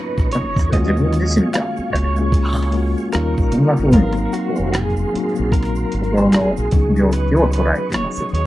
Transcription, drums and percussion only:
0.18 kick, cross-stick, shaker
0.31 cross-stick, closed hi-hat, shaker
0.56 kick, cross-stick, shaker
0.73 kick, closed hi-hat, shaker
0.97 shaker
1.13 closed hi-hat, shaker
1.36 shaker
1.53 finger snap, cross-stick, closed hi-hat, shaker
1.77 shaker
1.95 closed hi-hat
2.16 shaker
2.32 kick, closed hi-hat, shaker
2.56 shaker
2.72 closed hi-hat
2.97 shaker
3.12 finger snap, cross-stick, closed hi-hat, shaker
3.37 kick, shaker
3.52 closed hi-hat, shaker
3.77 shaker
3.92 kick, closed hi-hat, shaker
4.17 shaker
4.33 closed hi-hat, shaker
4.56 shaker
4.74 finger snap, cross-stick, closed hi-hat, shaker
4.96 shaker
5.15 closed hi-hat
5.35 shaker
5.52 kick, closed hi-hat, shaker
5.75 shaker
5.92 closed hi-hat
6.17 shaker
6.32 finger snap, cross-stick, closed hi-hat, shaker
6.57 shaker
6.71 kick, closed hi-hat, shaker
6.96 shaker
7.12 closed hi-hat, shaker
7.36 shaker
7.52 closed hi-hat, shaker
7.75 shaker
7.92 finger snap, cross-stick, closed hi-hat, shaker
8.16 shaker
8.35 closed hi-hat

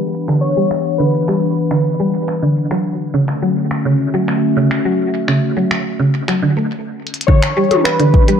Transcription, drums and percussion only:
0.28 finger snap
0.71 finger snap
1.28 finger snap
1.71 finger snap
2.28 finger snap
2.71 finger snap
3.28 finger snap
3.71 finger snap
4.28 finger snap
4.71 finger snap
5.28 finger snap
5.71 finger snap
6.28 finger snap
7.07 closed hi-hat
7.14 closed hi-hat
7.21 closed hi-hat
7.28 kick
7.42 finger snap
7.71 closed hi-hat, high tom
7.85 finger snap
8.00 closed hi-hat
8.14 kick
8.28 closed hi-hat

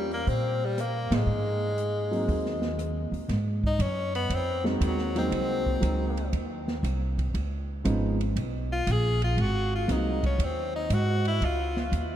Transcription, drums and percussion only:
0.11 open hi-hat
0.27 kick, open hi-hat
0.78 cross-stick, closed hi-hat
1.12 snare, ride
1.78 closed hi-hat
2.13 open hi-hat
2.28 kick, open hi-hat
2.46 snare
2.62 snare
2.79 cross-stick, closed hi-hat
3.14 open hi-hat
3.29 kick, snare, ride
3.64 kick
3.80 kick, hi-hat pedal, ride
4.15 ride
4.30 kick, ride
4.65 snare
4.81 kick, hi-hat pedal, ride
4.98 snare
5.15 snare, ride
5.32 kick, ride
5.66 kick
5.82 kick, hi-hat pedal, ride
6.17 ride
6.33 kick, ride
6.68 snare
6.84 kick, hi-hat pedal, ride
7.19 kick, ride
7.34 kick, ride
7.85 kick, hi-hat pedal, ride
8.21 ride
8.36 kick, ride
8.87 kick, hi-hat pedal, ride
9.22 ride
9.38 kick, ride
9.88 kick, snare, hi-hat pedal, ride
10.23 kick, ride
10.39 kick, ride
10.90 kick, hi-hat pedal, ride
11.25 ride
11.41 kick, ride
11.77 snare
11.92 kick, hi-hat pedal, ride

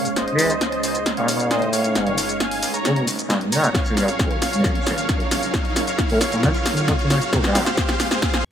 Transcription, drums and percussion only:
0.05 closed hi-hat, shaker
0.16 snare, closed hi-hat, shaker
0.28 closed hi-hat
0.39 open hi-hat, shaker
0.50 closed hi-hat, shaker
0.61 snare, closed hi-hat, shaker
0.72 closed hi-hat
0.84 open hi-hat, shaker
0.95 closed hi-hat, shaker
1.06 snare, closed hi-hat, shaker
1.17 closed hi-hat
1.28 open hi-hat, shaker
1.40 closed hi-hat, shaker
1.51 snare, closed hi-hat, shaker
1.62 closed hi-hat
1.73 open hi-hat, shaker
1.84 closed hi-hat, shaker
1.95 snare, closed hi-hat, shaker
2.07 closed hi-hat
2.18 open hi-hat, shaker
2.29 closed hi-hat, shaker
2.40 snare, closed hi-hat, shaker
2.51 open hi-hat
2.63 open hi-hat, shaker
2.74 closed hi-hat, shaker
2.85 snare, closed hi-hat, shaker
2.96 closed hi-hat
3.07 open hi-hat, shaker
3.19 closed hi-hat, shaker
3.30 snare, closed hi-hat, shaker
3.41 closed hi-hat
3.52 open hi-hat, shaker
3.64 closed hi-hat, shaker
3.75 kick, snare, closed hi-hat, shaker
3.86 closed hi-hat
3.97 snare, open hi-hat, shaker
4.08 closed hi-hat, shaker
4.19 kick, snare, closed hi-hat, shaker
4.31 closed hi-hat
4.42 snare, open hi-hat, shaker
4.53 closed hi-hat, shaker
4.64 kick, snare, closed hi-hat, shaker
4.75 closed hi-hat
4.87 snare, open hi-hat, shaker
4.98 closed hi-hat, shaker
5.09 kick, snare, closed hi-hat, shaker
5.20 closed hi-hat
5.31 snare, open hi-hat, shaker
5.43 closed hi-hat, shaker
5.54 kick, snare, closed hi-hat, shaker
5.65 closed hi-hat
5.76 snare, open hi-hat, shaker
5.87 closed hi-hat, shaker
5.98 kick, snare, closed hi-hat, shaker
6.10 open hi-hat
6.21 snare, open hi-hat, shaker
6.32 closed hi-hat, shaker
6.43 kick, snare, closed hi-hat, shaker
6.54 closed hi-hat
6.66 snare, open hi-hat, shaker
6.77 closed hi-hat, shaker
6.88 kick, snare, closed hi-hat, shaker
6.99 closed hi-hat
7.10 snare, open hi-hat, shaker
7.22 closed hi-hat, shaker
7.33 kick, snare, closed hi-hat, shaker
7.44 snare, closed hi-hat
7.55 snare, open hi-hat, shaker
7.66 snare, closed hi-hat, shaker
7.77 kick, snare, closed hi-hat, shaker
7.89 snare, closed hi-hat
8.00 snare, open hi-hat, shaker
8.11 snare, closed hi-hat, shaker
8.22 kick, snare, closed hi-hat, shaker
8.34 snare, closed hi-hat

